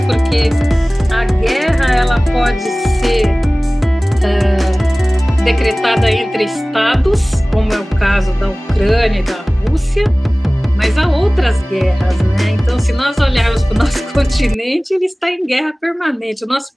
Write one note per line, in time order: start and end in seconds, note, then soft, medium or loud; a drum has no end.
0.00 0.11 G2 loud
0.00 0.68 C3 medium
0.00 0.68 C4 medium
0.00 3.78 D4 medium
0.00 0.68 E4 medium
0.00 0.28 G5 loud
0.00 closed hi-hat medium
0.12 0.31 C2 loud
0.12 0.30 E4 medium
0.12 kick medium
0.12 closed hi-hat medium
0.19 closed hi-hat medium
0.25 closed hi-hat medium
0.32 0.50 C2 loud
0.32 0.68 D4 medium
0.32 0.50 F#5 medium
0.32 kick medium
0.32 closed hi-hat medium
0.38 kick medium
0.38 closed hi-hat medium
0.45 closed hi-hat medium
0.51 0.70 E5 medium
0.51 kick loud
0.51 closed hi-hat medium
0.51 open hi-hat medium
0.58 kick loud
0.58 closed hi-hat medium
0.64 closed hi-hat medium
0.71 0.99 E1 loud
0.71 3.79 E3 medium
0.71 3.79 G3 medium
0.71 3.79 B3 medium
0.71 0.89 E4 loud
0.71 kick loud
0.71 crash medium
0.90 1.08 G4 medium
0.90 closed hi-hat medium
0.95 closed hi-hat medium
1.00 1.28 E1 loud
1.00 kick medium
1.00 closed hi-hat medium
1.05 closed hi-hat medium
1.09 1.64 F#4 medium
1.09 closed hi-hat medium
1.29 1.48 E1 loud
1.29 kick loud
1.29 closed hi-hat medium
1.48 snare loud
1.48 clap medium
1.48 closed hi-hat soft
1.55 closed hi-hat medium
1.62 closed hi-hat medium
1.68 1.87 E1 loud
1.68 1.86 E4 medium
1.68 2.05 E5 medium
1.68 kick loud
1.68 closed hi-hat soft
1.73 closed hi-hat medium
1.78 closed hi-hat medium
1.83 closed hi-hat medium
1.87 2.16 E1 loud
1.87 2.05 F#4 medium
1.87 closed hi-hat medium
1.92 closed hi-hat medium
1.97 closed hi-hat medium
2.02 closed hi-hat soft
2.07 2.26 A5 medium
2.07 closed hi-hat medium
2.17 2.54 E1 loud
2.17 kick loud
2.26 2.44 E4 loud
2.26 3.78 G5 loud
2.26 closed hi-hat medium
2.46 2.64 G4 medium
2.46 closed hi-hat medium
2.65 3.20 F#4 medium
2.65 closed hi-hat medium
2.85 3.22 E1 loud
2.85 kick loud
2.85 closed hi-hat soft
2.90 closed hi-hat medium
2.95 closed hi-hat medium
2.99 closed hi-hat medium
3.04 snare loud
3.04 clap loud
3.04 closed hi-hat medium
3.09 closed hi-hat medium
3.14 closed hi-hat medium
3.19 closed hi-hat medium
3.24 3.43 E1 loud
3.24 3.42 E4 medium
3.24 kick medium
3.24 closed hi-hat medium
3.43 3.81 E1 loud
3.43 3.80 D4 medium
3.43 kick medium
3.43 closed hi-hat medium
3.63 open hi-hat medium
3.82 4.03 C2 loud
3.82 6.91 C3 medium
3.82 6.91 C4 medium
3.82 6.91 D4 medium
3.82 6.91 E4 medium
3.82 4.00 E4 loud
3.82 kick loud
3.82 closed hi-hat medium
4.02 4.11 G2 loud
4.02 4.20 G4 medium
4.02 closed hi-hat medium
4.07 closed hi-hat medium
4.12 4.40 C2 loud
4.12 kick medium
4.12 closed hi-hat medium
4.17 closed hi-hat medium
4.21 4.76 F#4 medium
4.21 closed hi-hat medium
4.41 4.78 C2 loud
4.41 kick loud
4.41 closed hi-hat medium
4.60 snare loud
4.60 clap loud
4.60 closed hi-hat soft
4.67 closed hi-hat medium
4.73 closed hi-hat medium
4.80 4.99 C2 loud
4.80 4.98 E4 medium
4.80 5.16 E5 medium
4.80 kick loud
4.80 closed hi-hat soft
4.85 closed hi-hat medium
4.90 closed hi-hat medium
4.94 closed hi-hat medium
4.99 5.27 C2 loud
4.99 5.17 F#4 medium
4.99 closed hi-hat medium
5.04 closed hi-hat medium
5.09 closed hi-hat medium
5.14 closed hi-hat soft
5.19 5.37 A5 medium
5.19 closed hi-hat medium
5.29 5.59 C2 loud
5.29 kick loud
5.38 5.56 E4 loud
5.38 6.51 G5 loud
5.38 closed hi-hat medium
5.58 5.67 B1 loud
5.58 5.76 G4 loud
5.58 closed hi-hat soft
5.64 closed hi-hat medium
5.71 closed hi-hat medium
5.77 6.32 F#4 medium
5.77 closed hi-hat medium
5.97 6.15 G2 loud
5.97 kick medium
5.97 closed hi-hat soft
6.02 closed hi-hat medium
6.07 closed hi-hat medium
6.11 closed hi-hat medium
6.36 6.54 E4 medium
6.55 6.92 D4 medium
6.55 6.74 F#5 medium
6.75 6.93 E5 medium
6.94 7.13 E1 loud
6.94 10.03 E3 medium
6.94 10.03 B3 medium
6.94 10.03 D4 medium
6.94 10.03 G4 medium
6.94 kick loud
7.14 7.32 E1 loud
7.14 kick loud
7.33 7.52 E1 loud
7.33 kick medium
7.53 7.71 E1 loud
7.53 kick medium
7.71 snare loud
7.71 clap medium
7.92 8.10 E1 loud
7.92 kick medium
8.11 8.48 E1 loud
8.69 8.88 E1 loud
8.69 kick loud
8.89 9.26 E1 loud
8.89 kick medium
9.27 snare loud
9.27 clap medium
9.47 9.66 E1 loud
9.47 kick medium
9.67 10.04 E1 loud
9.67 kick medium
10.06 10.24 C2 loud
10.06 13.14 C3 medium
10.06 13.14 C4 medium
10.06 13.14 E4 medium
10.06 14.54 D5 medium
10.06 kick loud
10.25 10.44 C2 loud
10.25 kick medium
10.45 10.63 C3 loud
10.45 kick medium
10.64 11.02 C2 loud
10.64 kick medium
10.83 snare loud
10.83 clap medium
11.03 11.22 C2 loud
11.03 kick medium
11.23 11.60 C2 loud
11.81 12.00 C2 loud
11.81 kick loud
12.01 12.19 C2 loud
12.01 kick medium
12.10 snare medium
12.20 12.57 G2 loud
12.20 kick medium
12.39 snare loud
12.39 clap medium
12.59 12.78 C2 loud
12.59 kick loud
12.69 snare medium
12.79 12.97 C2 loud
12.79 kick medium
13.17 13.36 E1 loud
13.17 14.54 E3 medium
13.17 14.54 B3 medium
13.17 14.54 G4 medium
13.17 kick loud
13.17 closed hi-hat medium
13.37 13.56 E1 loud
13.37 kick loud
13.37 open hi-hat medium
13.56 13.75 E1 loud
13.56 kick medium
13.56 closed hi-hat medium
13.76 13.95 E1 loud
13.76 kick loud
13.76 closed hi-hat soft
13.81 closed hi-hat medium
13.86 closed hi-hat medium
13.91 closed hi-hat medium
13.95 snare loud
13.95 clap medium
13.95 closed hi-hat medium
14.15 14.34 E1 loud
14.15 kick loud
14.15 closed hi-hat medium
14.20 closed hi-hat medium
14.25 closed hi-hat medium
14.30 closed hi-hat medium
14.34 14.54 E1 loud
14.34 closed hi-hat medium
14.39 closed hi-hat medium
14.44 closed hi-hat medium
14.49 closed hi-hat soft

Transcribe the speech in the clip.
Porque a guerra ela pode ser uh, decretada entre estados, como é o caso da Ucrânia e da Rússia, mas há outras guerras, né? Então, se nós olharmos para o nosso continente, ele está em guerra permanente, o nosso